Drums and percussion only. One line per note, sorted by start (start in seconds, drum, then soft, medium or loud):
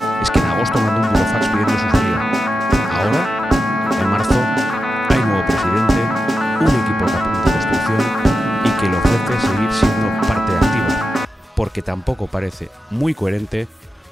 0.35 concert bass drum medium
0.35 snare loud
0.75 snare medium
1.02 snare soft
1.15 concert bass drum medium
1.15 snare loud
1.41 snare medium
1.67 snare medium
1.94 concert bass drum medium
1.94 snare medium
2.33 snare medium
2.60 snare soft
2.73 concert bass drum medium
2.73 snare medium
2.99 snare soft
3.12 snare medium
3.51 concert bass drum medium
3.51 snare loud
3.91 snare medium
4.18 snare soft
4.30 concert bass drum medium
4.30 snare loud
4.57 snare medium
5.10 concert bass drum medium
5.10 snare loud
5.49 snare medium
5.76 snare soft
5.89 concert bass drum medium
5.89 snare loud
6.15 snare soft
6.28 snare medium
6.68 concert bass drum medium
6.68 snare loud
7.07 snare medium
7.33 snare soft
7.47 concert bass drum medium
7.47 snare loud
7.73 snare medium
7.99 snare medium
8.25 concert bass drum medium
8.25 snare loud
8.65 snare medium
8.92 snare soft
9.05 concert bass drum medium
9.05 snare loud
9.31 snare soft
9.44 snare medium
9.83 concert bass drum medium
9.83 snare loud
10.22 snare medium
10.49 snare soft
10.61 concert bass drum medium
10.61 snare loud
10.88 snare medium
11.15 snare medium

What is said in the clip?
es que en agosto mandó un burofax pidiendo su salida. Ahora, en marzo, hay nuevo presidente, un equipo que apunta a construcción y que le ofrece seguir siendo parte activa, porque tampoco parece muy coherente